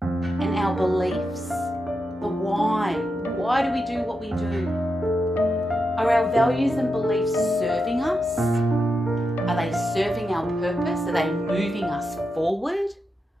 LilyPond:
<<
  \new Staff \with { instrumentName = "Violin" } { \time 4/4 \key bes \major \tempo 4 = 58 r4 d''4 r4 d''4 | r4 ees''4 r4 ees''4 | r4 d''4 r4 d''4 | }
  \new Staff \with { instrumentName = "Grand piano" } { \time 4/4 \key bes \major \tuplet 3/2 { f,8 d'8 bes'8 d''8 f''8 d''8 f8 d'8 bes'8 d''8 f''8 d''8 } | \tuplet 3/2 { f,8 ees'8 a'8 ees''8 f''8 ees''8 c8 ees'8 a'8 ees''8 f''8 ees''8 } | \tuplet 3/2 { bes,8 d'8 bes'8 d''8 f''8 d''8 f8 d'8 bes'8 d''8 f''8 d''8 } | }
  \new Staff \with { instrumentName = "Cello" } { \time 4/4 \key bes \major r4 bes4 r4 bes4 | r4 a4 r4 a4 | r4 f4 r4 f4 | }
>>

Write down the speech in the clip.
and our beliefs. The why. Why do we do what we do? Are our values and beliefs serving us? Are they serving our purpose? Are they moving us forward?